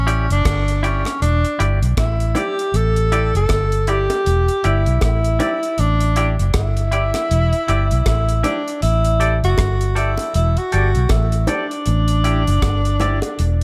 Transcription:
Already playing: fingered electric bass A1, tenor saxophone C#4
0.07 clean electric guitar E4 G4 D5, closed hi-hat
0.30 fingered electric bass F#1, tenor saxophone D4, closed hi-hat
0.45 fingered electric bass G1, kick, cross-stick, closed hi-hat, high bongo
0.68 closed hi-hat
0.83 tenor saxophone C#4, clean electric guitar E4 G4 D5, closed hi-hat
1.05 cross-stick, closed hi-hat, high bongo
1.22 fingered electric bass E1, tenor saxophone D4, closed hi-hat
1.45 closed hi-hat
1.59 fingered electric bass G1, clean electric guitar E4 G4 D5, closed hi-hat
1.82 fingered electric bass B1, closed hi-hat
1.97 fingered electric bass A1, tenor saxophone E4, kick, cross-stick, closed hi-hat, high bongo
2.20 closed hi-hat
2.35 clean electric guitar E4 G4 D5, tenor saxophone G4, closed hi-hat, low bongo
2.59 closed hi-hat
2.74 fingered electric bass A1, tenor saxophone A4, closed hi-hat
2.96 closed hi-hat
3.12 clean electric guitar E4 G4 D5, closed hi-hat
3.35 fingered electric bass F#1, tenor saxophone A4, closed hi-hat
3.49 fingered electric bass G1, kick, cross-stick, closed hi-hat, high bongo
3.72 closed hi-hat
3.87 clean electric guitar E4 G4 D5, tenor saxophone G4, closed hi-hat
4.10 muted clean electric guitar stroke, closed hi-hat, high bongo
4.26 fingered electric bass E1, closed hi-hat
4.48 closed hi-hat
4.64 fingered electric bass G1, clean electric guitar E4 G4 D5, tenor saxophone E4, closed hi-hat
4.86 fingered electric bass B1, closed hi-hat
5.01 fingered electric bass A1, tenor saxophone E4, kick, cross-stick, closed hi-hat, high bongo
5.24 closed hi-hat
5.39 clean electric guitar E4 G4 D5, closed hi-hat, low bongo
5.63 closed hi-hat
5.78 fingered electric bass A1, tenor saxophone D4, closed hi-hat
6.00 closed hi-hat
6.16 clean electric guitar E4 G4 D5, closed hi-hat
6.39 fingered electric bass F#1, closed hi-hat
6.54 fingered electric bass G1, tenor saxophone E4, kick, cross-stick, closed hi-hat, high bongo
6.77 closed hi-hat
6.92 clean electric guitar E4 G4 D5, closed hi-hat
7.14 muted clean electric guitar stroke, cross-stick, closed hi-hat, high bongo
7.31 fingered electric bass E1, closed hi-hat
7.53 closed hi-hat
7.68 fingered electric bass G1, clean electric guitar E4 G4 D5, closed hi-hat
7.91 fingered electric bass B1, closed hi-hat
8.06 fingered electric bass A1, tenor saxophone E4, kick, cross-stick, closed hi-hat, high bongo
8.29 closed hi-hat
8.43 tenor saxophone D4, clean electric guitar E4 G4 D5, closed hi-hat, low bongo
8.68 closed hi-hat
8.82 fingered electric bass A1, tenor saxophone E4, closed hi-hat
9.05 closed hi-hat
9.20 clean electric guitar G4 A4 D5, closed hi-hat
9.44 fingered electric bass F#1, tenor saxophone F#4, closed hi-hat
9.58 fingered electric bass G1, kick, cross-stick, closed hi-hat, high bongo
9.81 closed hi-hat
9.95 tenor saxophone E4, clean electric guitar G4 A4 D5, closed hi-hat
10.17 muted clean electric guitar stroke, closed hi-hat, high bongo
10.34 fingered electric bass E1, tenor saxophone E4, closed hi-hat
10.57 tenor saxophone F#4, closed hi-hat
10.72 fingered electric bass G1, clean electric guitar G4 A4 D5, closed hi-hat
10.95 fingered electric bass B1, closed hi-hat
11.09 fingered electric bass A1, tenor saxophone E4, kick, cross-stick, closed hi-hat, high bongo
11.32 closed hi-hat
11.47 tenor saxophone D4, clean electric guitar G4 A4 D5, closed hi-hat, low bongo
11.71 closed hi-hat
11.86 fingered electric bass A1, closed hi-hat
12.08 closed hi-hat
12.24 clean electric guitar E4 G4 D5, closed hi-hat
12.47 fingered electric bass F#1, closed hi-hat
12.62 fingered electric bass G1, kick, cross-stick, closed hi-hat, high bongo
12.85 closed hi-hat
13.00 clean electric guitar E4 G4 D5, closed hi-hat, low bongo
13.22 closed hi-hat, high bongo
13.39 fingered electric bass E1, closed hi-hat

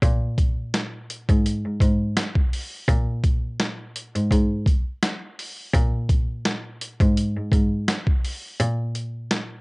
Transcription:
0.02 cello A#2, kick, closed hi-hat
0.38 kick, closed hi-hat
0.74 snare, closed hi-hat
1.10 closed hi-hat
1.29 cello G#2, kick, closed hi-hat
1.46 closed hi-hat
1.65 cello G#2
1.80 cello G#2, kick, closed hi-hat
2.17 snare, closed hi-hat
2.35 kick
2.53 open hi-hat
2.88 cello A#2, kick, closed hi-hat
3.24 kick, closed hi-hat
3.60 snare, closed hi-hat
3.96 closed hi-hat
4.15 cello G#2, closed hi-hat
4.31 cello G#2, kick, closed hi-hat
4.66 kick, closed hi-hat
5.03 snare, closed hi-hat
5.39 open hi-hat
5.74 cello A#2, kick, closed hi-hat
6.09 kick, closed hi-hat
6.45 snare, closed hi-hat
6.81 closed hi-hat
7.00 cello G#2, kick, closed hi-hat
7.17 closed hi-hat
7.37 cello G#2
7.52 cello G#2, kick, closed hi-hat
7.88 snare, closed hi-hat
8.07 kick
8.25 open hi-hat
8.60 cello A#2, closed hi-hat
8.95 closed hi-hat
9.31 snare, closed hi-hat

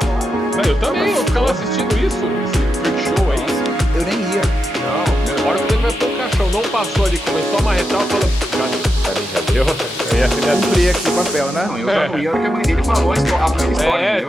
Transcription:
Already playing: ambient pad D#4 G#4 C#5, riser
0.01 ambient pad F#3, grand piano A#3 F4 F#4 G#4, kick, snare, closed hi-hat
0.21 closed hi-hat
0.33 grand piano A#3 F4 F#4 G#4
0.53 grand piano A#3 F4 F#4 G#4, closed hi-hat
0.64 kick, snare, closed hi-hat
0.84 closed hi-hat
0.96 grand piano A#3 F4 F#4 G#4
1.16 ambient pad F5, closed hi-hat
1.27 kick, snare, closed hi-hat
1.47 closed hi-hat
1.79 grand piano A#3 F4 F#4 G#4, closed hi-hat
1.91 kick, snare, closed hi-hat
2.10 grand piano A#3 F4 F#4 G#4, closed hi-hat
2.22 grand piano A#3 F4 F#4 G#4
2.54 grand piano B3 C#4 F4 G#4, kick, snare, closed hi-hat
2.74 closed hi-hat
2.85 grand piano B3 C#4 F4 G#4, snare
3.05 grand piano B3 C#4 F4 G#4, closed hi-hat
3.17 kick, snare, closed hi-hat
3.37 closed hi-hat
3.48 grand piano B3 C#4 F4 G#4, snare
3.80 kick, snare, closed hi-hat
4.00 closed hi-hat
4.12 snare
4.32 closed hi-hat
4.43 kick, snare, closed hi-hat
4.64 closed hi-hat
4.75 snare
5.06 grand piano C#4 D#4 F4 G#4, kick, snare, closed hi-hat
5.26 closed hi-hat
5.38 grand piano C#4 D#4 F4 G#4, snare
5.58 grand piano C#4 D#4 F4 G#4, closed hi-hat
5.70 kick, snare, closed hi-hat
5.90 closed hi-hat
6.01 grand piano C#4 D#4 F4 G#4, snare
6.33 kick, snare, closed hi-hat
6.53 closed hi-hat
6.64 snare
6.84 closed hi-hat
6.96 kick, snare
7.05 closed hi-hat
7.16 closed hi-hat
7.27 grand piano C#4 D#4 F4 G#4, snare
7.59 grand piano B3 D#4 F#4 G#4, kick, snare, closed hi-hat
7.79 snare, closed hi-hat
7.90 grand piano B3 D#4 F#4 G#4, snare
8.00 snare
8.10 grand piano B3 D#4 F#4 G#4, snare, closed hi-hat
8.16 snare
8.22 kick, snare, closed hi-hat
8.42 snare, closed hi-hat
8.53 grand piano B3 D#4 F#4 G#4, snare
8.73 snare
8.85 kick, snare, closed hi-hat
9.05 snare, closed hi-hat
9.16 snare
9.37 snare, closed hi-hat
9.48 kick, snare, closed hi-hat
9.68 snare, closed hi-hat
9.80 snare
10.00 snare
10.11 grand piano A#3 F4 F#4 G#4, kick, snare, closed hi-hat
10.32 snare, closed hi-hat
10.43 grand piano A#3 F4 F#4 G#4, snare
10.63 grand piano A#3 F4 F#4 G#4, snare, closed hi-hat
10.75 kick, snare, closed hi-hat
10.95 snare, closed hi-hat
11.06 grand piano A#3 F4 F#4 G#4, snare
11.26 snare, closed hi-hat
12.33 grand piano A#3 F4 F#4 G#4
12.64 wobble bass C#2, grand piano B3 C#4 F4 G#4, kick, closed hi-hat, sub drop, shaker
12.84 closed hi-hat, shaker
12.95 grand piano B3 C#4 F4 G#4, shaker
13.15 fm bass C#2, grand piano B3 C#4 F4 G#4, closed hi-hat, shaker
13.27 wobble bass C#2, clap, shaker
13.47 closed hi-hat, shaker
13.59 grand piano B3 C#4 F4 G#4, closed hi-hat, shaker
13.79 closed hi-hat, shaker

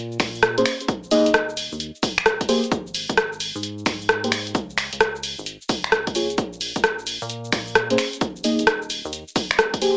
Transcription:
Already playing: analog synth bass A#2
0.12 shaker
0.20 analog synth bass A#2, finger snap, kick, open hi-hat, shaker
0.35 shaker
0.43 cross-stick, closed hi-hat, shaker
0.58 synth stab A#3 C#4 G#4 C5, closed hi-hat, shaker
0.66 finger snap, open hi-hat, shaker
0.81 closed hi-hat, shaker
0.88 analog synth bass D#1, kick, closed hi-hat, shaker
1.03 shaker
1.11 synth stab A#3 D#4 G#4 D#5, open hi-hat, shaker
1.26 analog synth bass D#1, closed hi-hat, shaker
1.34 cross-stick, closed hi-hat, shaker
1.49 shaker
1.57 open hi-hat, shaker
1.72 analog synth bass D#2, shaker
1.80 closed hi-hat, shaker
1.95 shaker
2.03 analog synth bass D#1, kick, open hi-hat, shaker
2.18 finger snap, shaker
2.26 cross-stick, closed hi-hat, shaker
2.41 kick, closed hi-hat, shaker
2.49 synth stab A#3 G4 G#4 C5, open hi-hat, shaker
2.64 closed hi-hat, shaker
2.72 analog synth bass G#1, kick, closed hi-hat, shaker
2.87 shaker
2.94 open hi-hat, shaker
3.09 analog synth bass G#1, kick, closed hi-hat, shaker
3.17 cross-stick, closed hi-hat, shaker
3.32 shaker
3.40 open hi-hat, shaker
3.55 analog synth bass G#2, shaker
3.63 closed hi-hat, shaker
3.78 shaker
3.86 analog synth bass G#2, finger snap, kick, open hi-hat, shaker
4.01 shaker
4.09 cross-stick, closed hi-hat, shaker
4.24 synth stab A#3 G4 G#4 C5, closed hi-hat, shaker
4.32 finger snap, open hi-hat, shaker
4.47 closed hi-hat, shaker
4.55 analog synth bass C#2, kick, closed hi-hat, shaker
4.70 shaker
4.78 finger snap, open hi-hat, shaker
4.93 analog synth bass C#2, closed hi-hat, shaker
5.01 cross-stick, closed hi-hat, shaker
5.16 shaker
5.23 open hi-hat, shaker
5.38 analog synth bass G#1, shaker
5.46 closed hi-hat, shaker
5.61 shaker
5.69 analog synth bass C#2, kick, open hi-hat, shaker
5.84 finger snap, shaker
5.92 cross-stick, closed hi-hat, shaker
6.07 kick, closed hi-hat, shaker
6.15 synth stab A#3 F4 G#4 C#5, open hi-hat, shaker
6.30 closed hi-hat, shaker
6.38 analog synth bass A#1, kick, closed hi-hat, shaker
6.53 shaker
6.61 open hi-hat, shaker
6.76 analog synth bass A#1, kick, closed hi-hat, shaker
6.84 cross-stick, closed hi-hat, shaker
6.99 shaker
7.07 open hi-hat, shaker
7.22 analog synth bass A#2, shaker
7.30 closed hi-hat, shaker
7.45 shaker
7.52 analog synth bass A#2, finger snap, kick, open hi-hat, shaker
7.67 shaker
7.75 cross-stick, closed hi-hat, shaker
7.90 synth stab A#3 C#4 G#4 C5, closed hi-hat, shaker
7.98 finger snap, open hi-hat, shaker
8.13 closed hi-hat, shaker
8.21 analog synth bass D#1, kick, closed hi-hat, shaker
8.36 shaker
8.44 synth stab A#3 D#4 G#4 D#5, open hi-hat, shaker
8.59 analog synth bass D#1, closed hi-hat, shaker
8.67 cross-stick, closed hi-hat, shaker
8.82 shaker
8.90 open hi-hat, shaker
9.05 analog synth bass D#2, shaker
9.13 closed hi-hat, shaker
9.28 shaker
9.36 analog synth bass D#1, kick, open hi-hat, shaker
9.51 finger snap, shaker
9.59 cross-stick, closed hi-hat, shaker
9.74 kick, closed hi-hat, shaker
9.82 synth stab A#3 G4 G#4 C5, open hi-hat, shaker

